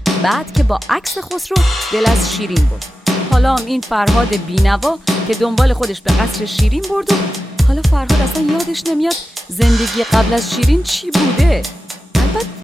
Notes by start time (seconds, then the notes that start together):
0.06 snare, closed hi-hat, tambourine
0.31 closed hi-hat
0.56 kick, closed hi-hat
0.82 closed hi-hat
1.07 closed hi-hat, tambourine
1.31 closed hi-hat
1.56 kick, closed hi-hat, crash, shaker
1.81 closed hi-hat, shaker
2.06 kick, snare, closed hi-hat, tambourine, shaker
2.31 closed hi-hat, shaker
2.56 kick, closed hi-hat, shaker
2.82 closed hi-hat, shaker
3.07 snare, closed hi-hat, tambourine, shaker
3.32 kick, closed hi-hat, shaker
3.57 closed hi-hat, shaker
3.82 closed hi-hat, shaker
4.07 kick, snare, closed hi-hat, tambourine, shaker
4.33 closed hi-hat, shaker
4.58 kick, closed hi-hat, shaker
4.83 closed hi-hat, shaker
5.07 snare, closed hi-hat, tambourine, shaker
5.33 closed hi-hat, shaker
5.58 kick, closed hi-hat, shaker
5.83 closed hi-hat, shaker
6.08 kick, snare, closed hi-hat, tambourine, shaker
6.34 closed hi-hat, shaker
6.58 kick, closed hi-hat, shaker
6.83 closed hi-hat, shaker
7.08 snare, closed hi-hat, tambourine, shaker
7.33 closed hi-hat, shaker
7.59 kick, closed hi-hat, shaker
7.84 kick, closed hi-hat, shaker
8.09 kick, snare, closed hi-hat, tambourine, shaker
8.35 closed hi-hat, shaker
8.49 snare
8.59 closed hi-hat, shaker
8.86 closed hi-hat, shaker
9.11 closed hi-hat, tambourine, shaker
9.36 closed hi-hat, shaker
9.62 kick, crash, shaker
9.86 closed hi-hat, shaker
10.12 kick, snare, closed hi-hat, tambourine, shaker
10.37 closed hi-hat, shaker
10.52 snare
10.62 kick, closed hi-hat, shaker
10.88 closed hi-hat, shaker
11.13 snare, closed hi-hat, tambourine, shaker
11.38 kick, closed hi-hat, shaker
11.64 closed hi-hat, shaker
11.89 closed hi-hat, shaker
12.15 kick, snare, closed hi-hat, tambourine, shaker
12.40 closed hi-hat, shaker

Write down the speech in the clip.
بعد که با عکس خسرو دل از شیرین برد. حالا هم این فرهاد بینوا که دنبال خودش به قصر شیرین برد و حالا فرهاد اصلا یادش نمیاد زندگی قبل از شیرین چی بوده. البته